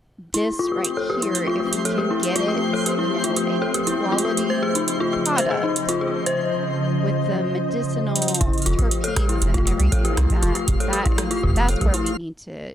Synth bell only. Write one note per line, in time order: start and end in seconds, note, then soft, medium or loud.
0.34 0.44 E4 medium
0.59 0.69 F4 medium
0.72 0.84 G4 medium
0.97 1.07 A4 medium
1.10 1.19 G4 medium
1.22 1.32 E4 medium
1.47 1.57 F4 medium
1.60 1.72 G4 medium
1.85 1.95 A4 medium
1.98 2.08 G4 medium
2.10 2.20 E4 medium
2.36 2.45 F4 medium
2.48 2.60 G4 medium
2.73 2.83 A4 medium
2.86 2.96 G4 medium
2.99 3.08 E4 medium
3.24 3.34 F4 medium
3.36 3.48 G4 medium
3.62 3.71 A4 medium
3.74 3.84 G4 medium
3.87 3.97 E4 medium
4.12 4.22 F4 loud
4.25 4.37 G4 medium
4.50 4.60 C5 medium
4.63 4.72 G#4 loud
4.75 4.85 D#4 medium
5.00 5.10 F4 medium
5.13 5.25 G#4 medium
5.38 5.48 C5 medium
5.51 5.61 G#4 medium
5.63 5.73 D#4 medium
5.89 5.98 F4 loud
6.01 6.13 G#4 medium
6.26 6.36 C5 loud
8.41 8.50 E4 medium
8.66 8.76 F4 loud
8.79 8.91 G4 medium
9.04 9.14 A4 medium
9.16 9.26 G4 loud
9.29 9.39 E4 medium
9.54 9.64 F4 medium
9.67 9.79 G4 medium
9.92 10.02 A4 medium
10.05 10.14 G4 medium
10.17 10.27 E4 medium
10.42 10.52 F4 medium
10.55 10.67 G4 medium
10.80 10.90 A4 loud
10.93 11.03 G4 medium
11.05 11.15 E4 medium
11.31 11.40 F4 loud
11.43 11.55 G4 medium
11.69 11.78 A4 medium
11.81 11.91 G4 loud
11.94 12.03 E4 medium